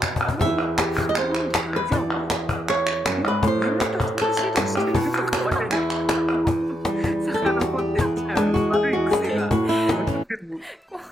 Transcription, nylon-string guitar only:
0.00 0.38 B2 medium
0.00 0.41 B4 medium
0.39 1.90 E2 medium
0.39 1.09 E5 loud
0.79 1.73 G4 soft
1.09 1.16 D#5 medium
1.18 1.55 C5 loud
1.76 1.93 B4 loud
1.91 3.05 E2 medium
1.91 2.69 D5 loud
2.70 3.45 C#5 loud
3.07 3.25 F#2 medium
3.25 3.44 G#2 medium
3.25 3.45 B4 medium
3.43 4.75 A2 medium
3.47 4.59 C5 loud
3.82 4.20 G4 medium
4.21 4.77 A4 loud
4.39 4.93 E4 medium
4.57 4.76 G2 medium
4.76 4.95 A2 medium
4.76 4.97 G4 medium
4.94 5.68 B2 medium
4.94 5.72 F#4 medium
5.71 6.46 E2 medium
5.71 6.48 E4 medium
6.48 7.41 E2 medium
6.85 7.97 G3 medium
7.34 7.48 A4 medium
7.42 7.98 E2 medium
7.42 7.59 G4 medium
7.59 7.78 F#4 medium
7.78 7.98 G4 medium
7.97 8.93 E2 medium
7.97 8.17 G#4 medium
8.17 8.35 B3 medium
8.35 9.49 G#3 medium
8.35 8.53 D4 medium
8.54 8.74 F#4 medium
8.73 8.93 G#4 medium
8.93 9.12 E2 medium
8.93 9.12 F#4 medium
9.11 9.31 F#2 medium
9.11 9.24 G#4 medium
9.24 9.38 A4 medium
9.32 9.50 G#2 medium
9.38 9.50 G#4 medium
9.51 10.24 A2 medium
9.51 9.69 F#4 medium
9.69 9.88 E4 loud
9.88 10.24 E3 medium
9.88 10.07 D#4 medium
10.07 10.24 C#4 medium

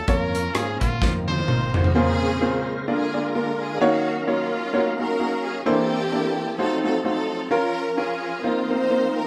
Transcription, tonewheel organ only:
0.08 0.99 F3 medium
0.08 1.00 A#3 soft
0.08 1.00 C#4 medium
0.08 1.00 A#4 medium
1.01 1.93 F3 medium
1.01 1.93 C4 soft
1.01 1.93 D#4 medium
1.01 1.93 A#4 medium
1.95 2.86 C#3 medium
1.95 2.86 G#3 medium
1.95 2.86 F4 medium
1.95 2.86 A#4 medium
1.95 2.86 C5 medium
2.88 3.79 D3 medium
2.88 3.79 G#3 medium
2.88 3.79 A#3 medium
2.88 3.79 D4 medium
2.88 3.79 F4 medium
2.88 3.79 A#4 medium
3.80 5.62 F#3 medium
3.80 5.62 C#4 medium
3.80 5.63 D#4 medium
3.80 5.63 A#4 medium
3.80 5.62 F5 medium
5.66 5.72 D#3 medium
5.66 6.57 A#3 medium
5.66 6.57 C4 medium
5.66 6.57 D4 medium
5.66 6.57 A4 medium
5.71 6.60 E3 medium
6.58 7.49 F3 medium
6.58 7.49 F#3 medium
6.58 7.49 C4 medium
6.58 7.49 D#4 medium
6.58 6.65 G#4 medium
6.64 7.52 A4 medium
7.51 8.42 F3 medium
7.51 8.42 C#4 medium
7.51 8.42 F4 medium
7.51 8.42 A#4 medium
8.43 9.27 F3 medium
8.43 9.27 A#3 medium
8.43 9.27 C4 medium
8.43 9.27 D#4 medium
8.43 9.27 A#4 medium

